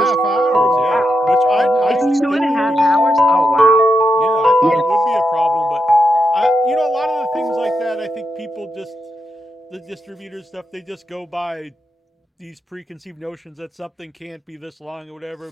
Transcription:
celesta
Already playing: E4 C#6
0.00 B4
0.18 F#5
0.36 B4
0.55 F#5 B5
0.73 D#5
0.91 B4
1.09 F#5
1.27 B4 F#5
1.46 D#5
1.64 B4
1.83 F#5
2.01 C#4
2.20 C#5
2.40 A5
2.59 C#5
2.78 A5
2.98 E5
3.18 C#5 B5
3.38 A5
3.58 A4 C#6
3.79 E5
4.00 A5
4.22 E5
4.44 B4 B5
4.67 E5
4.90 G#5
5.14 E5
5.38 G#5
5.63 E5
5.88 G#5
6.15 E5
6.42 B4 F#5
6.71 D#5
7.01 A5
7.33 E4 D#5
7.50 B4
7.64 E5

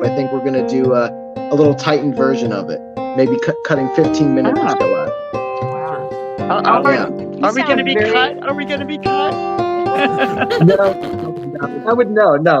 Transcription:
steel-string acoustic guitar
Already playing: C5
0.04 C3 C4
0.57 A#3
0.84 C3
1.36 C4
1.65 C3
2.17 A#3
2.45 C3
2.97 C4
3.26 C3 A#4
3.76 G4
4.03 C3 D#4
4.56 G4
4.81 C3 C5
5.07 D5
5.33 G4 C5
5.62 C3
6.11 G4
6.38 G2 D3 G3 F4
7.19 G2
7.70 F4
7.99 G2
8.49 G3
8.77 G2
9.05 G4
9.28 F4 G4
9.57 G2 F4
9.85 G4
10.08 B3
10.37 G2
10.87 F4
11.13 G2
11.63 B3
11.91 G2

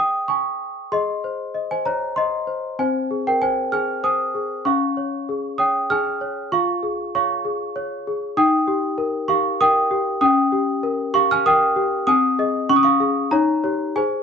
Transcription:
celesta
Already playing: G#4 C5 D#5 G5 G#5 D#6
0.28 G#5 C#6
0.92 G#4 D#5 C6
1.24 C5
1.54 D#5
1.71 C5 G#5
1.86 C5 C#5 A#5
2.16 D#5 C6
2.47 C5
2.79 C4 C5 G#5
3.11 G#4
3.27 A#4 G5
3.42 C5 G#5
3.72 G#4 G#5 F6
4.03 C5 G#5 D#6
4.35 G#4
4.65 C#4 F5 C#6
4.97 C#5
5.29 G#4
5.58 C#5 G5 D#6
5.90 G#4 G#5 F6
6.21 C#5
6.52 F4 F5 C#6
6.83 G#4
7.15 C#5 F5 C#6
7.45 G#4
7.76 C#5
8.07 G#4
8.37 D#4 G5 D#6
8.67 G4
8.98 A#4
9.28 G4 F5 C#6
9.61 A#4 G5 D#6
9.91 G4
10.21 C#4 G5 D#6
10.52 G4
10.83 A#4
11.14 G4 F5 C#6
11.31 G#5 F6
11.46 A#4 G5 D#6
11.76 G4
12.07 C4 G#5 D#6
12.39 G#4 D#5
12.69 C#4 C#6
12.76 D#6
12.83 F5 C#6
13.00 G#4 F5
13.31 D#4 C#5 A#5
13.64 G4 C#5
13.96 G#4 C5 G#5

